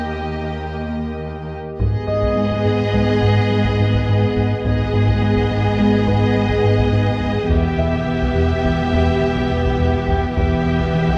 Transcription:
Already playing: D#2 A#3 G4 A#4 D#5 G6
1.79 G#1 G#2 B3 G#4 B4 D#5, taiko
2.07 G#2 D#5 D#6
2.23 taiko
2.36 G#3
2.51 taiko
2.66 G#2
2.94 G#3, taiko
3.22 G#2, taiko
3.51 G#3
3.64 taiko
3.80 G#2
3.94 taiko
4.09 G#2
4.36 G#2, taiko
4.65 G#1 G#2 B3 G#4 B4 D#5, taiko
4.94 G#2
5.07 taiko
5.22 G#3
5.36 taiko
5.51 G#2
5.79 G#3, taiko
6.07 G#2 B4 B5, taiko
6.36 G#3
6.49 taiko
6.65 G#2
6.79 taiko
6.93 G#2
7.21 G#2, taiko
7.49 E1 E2 B3 G4 B4 E5, taiko
7.78 E2 E5
7.93 taiko
8.07 E3
8.22 taiko
8.36 E2
8.64 E3, taiko
8.93 E2 G4 G5, taiko
9.21 E3
9.37 taiko
9.51 E2
9.65 taiko
9.79 E2
10.08 E2, taiko
10.35 E1 E2 B3 G4 B4 E5, taiko
10.66 E2
10.80 taiko
10.95 E3
11.09 taiko

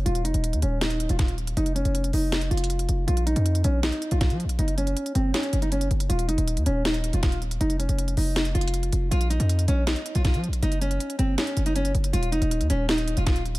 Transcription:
0.06 D#1 F4, closed hi-hat
0.15 closed hi-hat
0.24 F1 D#4, closed hi-hat
0.34 D#1, closed hi-hat
0.44 closed hi-hat
0.53 D#2, closed hi-hat
0.62 D#1 C#4, closed hi-hat
0.81 D#4, snare, closed hi-hat
0.90 closed hi-hat
1.00 closed hi-hat
1.09 D#1 F4, closed hi-hat
1.19 F4, kick, snare, closed hi-hat
1.28 closed hi-hat
1.38 closed hi-hat
1.47 closed hi-hat
1.57 F1 D#4, closed hi-hat
1.66 closed hi-hat
1.75 C#4, closed hi-hat
1.85 F1, closed hi-hat
1.95 closed hi-hat
2.04 closed hi-hat
2.13 F1 D#4, open hi-hat
2.32 snare, closed hi-hat
2.41 closed hi-hat
2.51 F1 F4, closed hi-hat
2.57 closed hi-hat
2.64 closed hi-hat
2.70 closed hi-hat
2.79 closed hi-hat
2.89 F1, closed hi-hat
3.07 A#1 F4, closed hi-hat
3.17 closed hi-hat
3.26 D#4, closed hi-hat
3.36 F2, closed hi-hat
3.46 closed hi-hat
3.55 closed hi-hat
3.64 A#1 C#4, closed hi-hat
3.83 D#4, snare, closed hi-hat
3.92 closed hi-hat
4.02 closed hi-hat
4.11 A#1 F4, closed hi-hat
4.21 F4, kick, snare, closed hi-hat
4.30 F3, closed hi-hat
4.40 closed hi-hat
4.45 A#1
4.49 closed hi-hat
4.59 F#1 D#4, closed hi-hat
4.68 closed hi-hat
4.78 C#4, closed hi-hat
4.87 closed hi-hat
4.97 closed hi-hat
5.06 closed hi-hat
5.15 F#1 C4, closed hi-hat
5.34 C#4, snare, closed hi-hat
5.43 closed hi-hat
5.53 F#1, closed hi-hat
5.62 D#4, closed hi-hat
5.72 C#4, closed hi-hat
5.81 closed hi-hat
5.91 F#1, closed hi-hat
6.00 closed hi-hat
6.09 D#1 F4, closed hi-hat
6.19 closed hi-hat
6.28 F1 D#4, closed hi-hat
6.38 D#1, closed hi-hat
6.48 closed hi-hat
6.57 D#2, closed hi-hat
6.66 D#1 C#4, closed hi-hat
6.85 D#4, snare, closed hi-hat
6.94 closed hi-hat
7.04 closed hi-hat
7.13 D#1 F4, closed hi-hat
7.23 F4, kick, snare, closed hi-hat
7.32 closed hi-hat
7.42 closed hi-hat
7.51 closed hi-hat
7.61 F1 D#4, closed hi-hat
7.70 closed hi-hat
7.79 C#4, closed hi-hat
7.89 F1, closed hi-hat
7.99 closed hi-hat
8.08 closed hi-hat
8.17 F1 D#4, open hi-hat
8.36 snare, closed hi-hat
8.45 closed hi-hat
8.55 F1 F4, closed hi-hat
8.61 closed hi-hat
8.68 closed hi-hat
8.74 closed hi-hat
8.83 closed hi-hat
8.92 F1, closed hi-hat
9.11 A#1 F4, closed hi-hat
9.21 closed hi-hat
9.30 D#4, closed hi-hat
9.40 F2, closed hi-hat
9.49 closed hi-hat
9.59 closed hi-hat
9.68 A#1 C#4, closed hi-hat
9.87 D#4, snare, closed hi-hat
9.96 closed hi-hat
10.06 closed hi-hat
10.15 A#1 F4, closed hi-hat
10.25 F4, kick, snare, closed hi-hat
10.34 F3, closed hi-hat
10.44 closed hi-hat
10.48 A#1
10.53 closed hi-hat
10.62 F#1 D#4, closed hi-hat
10.72 closed hi-hat
10.81 C#4, closed hi-hat
10.91 closed hi-hat
11.00 closed hi-hat
11.10 closed hi-hat
11.19 F#1 C4, closed hi-hat
11.38 C#4, snare, closed hi-hat
11.47 closed hi-hat
11.57 F#1, closed hi-hat
11.66 D#4, closed hi-hat
11.76 C#4, closed hi-hat
11.85 closed hi-hat
11.95 F#1, closed hi-hat
12.04 closed hi-hat
12.13 D#1 F4, closed hi-hat
12.23 closed hi-hat
12.32 F1 D#4, closed hi-hat
12.42 D#1, closed hi-hat
12.51 closed hi-hat
12.61 D#2, closed hi-hat
12.70 D#1 C#4, closed hi-hat
12.89 D#4, snare, closed hi-hat
12.98 closed hi-hat
13.08 closed hi-hat
13.17 D#1 F4, closed hi-hat
13.26 F4, kick, snare, closed hi-hat
13.36 closed hi-hat
13.46 closed hi-hat
13.55 closed hi-hat

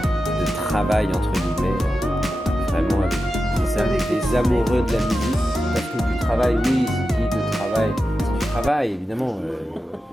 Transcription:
0.03 G#1 F4 D#5, kick, closed hi-hat
0.26 G#1 A#3 D#4 G#4 D#5, closed hi-hat
0.37 F#4
0.48 F4, snare, clap, closed hi-hat
0.70 G#1 A#3 D#4 G#4 C5, closed hi-hat
0.81 C#4
0.92 G#1 A#4, kick, closed hi-hat
1.03 D#4
1.14 G#2 A#3 D#4 G#4, kick, closed hi-hat
1.36 G#1 F4 D#5, snare, clap, closed hi-hat
1.58 F1 A#3 C4 D#4 F#4 C5, closed hi-hat
1.80 F#1 F#4 C#5, kick, closed hi-hat
2.02 F#1 A#3 C#4 F4 F#4 D#5, closed hi-hat
2.13 F#4
2.24 F4, snare, clap, closed hi-hat
2.46 F#1 A#3 C#4 D#4 F#4 D#5, kick, closed hi-hat
2.57 C#4
2.68 F#1 C#5, kick, closed hi-hat
2.79 D#4
2.90 F#2 A#3 C#4 F#4, kick, closed hi-hat
3.01 F5
3.12 F#1 F4, snare, clap, closed hi-hat
3.23 F5
3.34 F1 G#3 D#4 F4, closed hi-hat
3.56 F4 D#5, kick, closed hi-hat
3.78 F1 G#3 D#4 G#4 D#5, closed hi-hat
3.89 F#4
4.00 F4, snare, clap, closed hi-hat
4.23 F1 G#3 D#4 G#4 C5, open hi-hat
4.34 C#4
4.45 F1 A#4, kick, closed hi-hat
4.56 D#4
4.67 F2 G#3 D#4 F4, kick, closed hi-hat
4.89 F1 F4 D#5, snare, closed hi-hat
5.00 snare
5.11 C#2 G#3 C4 D#4 F4 C5, snare, open hi-hat
5.22 snare
5.33 D#2 F4 D#5, kick, crash
5.55 D#2 F#3 D#4 F4 F5, closed hi-hat
5.66 F#4
5.77 F4, snare, clap, closed hi-hat
5.99 D#2 F#3 D#4 F4 F5, kick, closed hi-hat
6.10 C#4
6.21 D#2 D#5, kick, closed hi-hat
6.32 D#4
6.43 D#3 F#3 D#4 F#4, kick, closed hi-hat
6.54 F#5
6.65 D#2 F4, snare, clap, closed hi-hat
6.76 F#5
6.87 F#1 F#3 C4 D#4 F4, closed hi-hat
7.09 G#1 F4 D#5, kick, closed hi-hat
7.32 G#1 A#3 D#4 G#4 D#5, closed hi-hat
7.43 F#4
7.53 F4, snare, clap, closed hi-hat
7.76 G#1 A#3 D#4 G#4 C5, closed hi-hat
7.87 C#4
7.98 G#1 A#4, kick, closed hi-hat
8.09 D#4
8.20 G#2 A#3 D#4 F4, kick, closed hi-hat
8.42 G#1 F4 D#5, snare, clap, closed hi-hat
8.64 F1 A#3 C4 D#4 G#4 C5, closed hi-hat

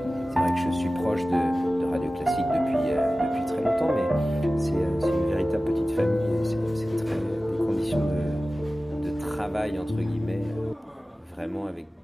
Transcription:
Already playing: G2 C4 B4 C5 E5
0.04 C4
0.35 F2 A5
0.68 C4
1.00 A4
1.32 C4 G5
1.63 A4
1.94 C4
2.26 C3 F5
2.50 E5
2.58 C4
2.73 D5
2.88 A4
2.97 E5
3.19 C4 F5
3.49 A4
3.65 E5
3.81 C4
3.88 C5
4.09 D2 D5
4.43 E4
4.74 A4
5.03 E4 C5
5.35 A4
5.66 E4
5.97 A2 B4
6.29 E4
6.61 A4
6.92 E4
7.25 A4
7.42 A4
7.58 E4
7.92 D2 D5
8.26 D4
8.59 A4
8.92 D4
9.24 A4
9.57 D4
9.89 A2
10.22 D4
10.55 A4

